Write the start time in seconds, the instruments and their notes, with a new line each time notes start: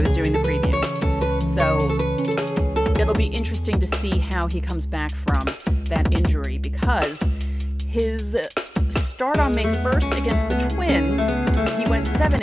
0.05 808-style bass C#2, synth keys C#3, nylon-string guitar G#4, kick, closed hi-hat
0.24 synth keys E3, closed hi-hat
0.34 nylon-string guitar A4
0.44 nylon-string guitar B4, closed hi-hat
0.63 808-style bass C#2, synth keys C#4, kick, closed hi-hat
0.73 nylon-string guitar C#5, closed hi-hat
0.83 synth keys C#5, snare, closed hi-hat
0.89 closed hi-hat
0.95 closed hi-hat
1.01 808-style bass C#2, synth keys C#4, nylon-string guitar A4, kick, closed hi-hat
1.21 nylon-string guitar B4, closed hi-hat
1.41 synth keys E3, closed hi-hat
1.60 synth keys C#3, nylon-string guitar C#5, closed hi-hat
1.80 synth keys E3, open hi-hat
1.89 nylon-string guitar A4
1.99 nylon-string guitar B4, closed hi-hat
2.18 synth keys C#4, closed hi-hat
2.25 nylon-string guitar A4, closed hi-hat
2.31 closed hi-hat
2.37 nylon-string guitar G#4, synth keys C#5, snare, closed hi-hat
2.47 closed hi-hat
2.56 808-style bass C#2, synth keys C#4, kick, closed hi-hat
2.76 nylon-string guitar A4, closed hi-hat
2.86 808-style bass C#2, kick, closed hi-hat
2.95 808-style bass C#2, synth keys E3, nylon-string guitar G#4, kick, closed hi-hat
3.15 808-style bass C#2, kick, closed hi-hat
3.34 closed hi-hat
3.44 808-style bass E2
3.54 closed hi-hat
3.73 808-style bass C#2, kick, closed hi-hat
3.83 closed hi-hat
3.92 snare, closed hi-hat
3.99 closed hi-hat
4.05 closed hi-hat
4.11 808-style bass C#2, kick, closed hi-hat
4.31 closed hi-hat
4.50 closed hi-hat
4.70 closed hi-hat
5.09 closed hi-hat
5.28 808-style bass C#2, kick, closed hi-hat
5.34 closed hi-hat
5.41 closed hi-hat
5.47 snare, closed hi-hat
5.54 closed hi-hat
5.60 closed hi-hat
5.66 808-style bass C#2, kick, closed hi-hat
5.86 closed hi-hat
5.96 808-style bass C#2, kick
6.05 808-style bass C#2, kick, closed hi-hat
6.12 808-style bass C#2, kick, closed hi-hat
6.18 closed hi-hat
6.25 808-style bass C#2, kick, closed hi-hat
6.44 closed hi-hat
6.64 closed hi-hat
6.83 808-style bass C#2, kick, closed hi-hat
6.92 closed hi-hat
7.02 snare, closed hi-hat
7.08 closed hi-hat
7.15 closed hi-hat
7.21 808-style bass C#2, kick, closed hi-hat
7.41 closed hi-hat
7.60 closed hi-hat
7.79 closed hi-hat
7.99 open hi-hat
8.19 closed hi-hat
8.37 closed hi-hat
8.44 closed hi-hat
8.50 closed hi-hat
8.57 snare, closed hi-hat
8.67 closed hi-hat
8.76 808-style bass C#2, kick, closed hi-hat
8.96 kick, snare
9.34 808-style bass C#2, ambient pad C#3 C#4 E4 G#4, nylon-string guitar G#3, kick, closed hi-hat, crash
9.54 closed hi-hat
9.63 808-style bass E2, nylon-string guitar A3
9.73 nylon-string guitar B3, closed hi-hat
9.92 808-style bass C#2, kick, closed hi-hat
10.02 nylon-string guitar C#4, closed hi-hat
10.12 snare, closed hi-hat
10.18 closed hi-hat
10.25 closed hi-hat
10.30 808-style bass C#2, nylon-string guitar A3, kick, closed hi-hat
10.50 nylon-string guitar B3, closed hi-hat
10.70 closed hi-hat
10.89 nylon-string guitar C#4, closed hi-hat
11.18 nylon-string guitar A3
11.28 nylon-string guitar B3, closed hi-hat
11.47 808-style bass C#2, kick, closed hi-hat
11.54 nylon-string guitar A3, closed hi-hat
11.60 closed hi-hat
11.66 snare, closed hi-hat
11.73 closed hi-hat
11.79 closed hi-hat
11.85 808-style bass C#2, nylon-string guitar C#4, kick, closed hi-hat
12.05 nylon-string guitar B3, closed hi-hat
12.15 808-style bass C#2, kick
12.25 808-style bass C#2, kick, closed hi-hat
12.31 808-style bass C#2, kick, closed hi-hat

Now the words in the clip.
was doing the preview. So it'll be interesting to see how he comes back from that injury because his start on May 1st against the Twins, he went seven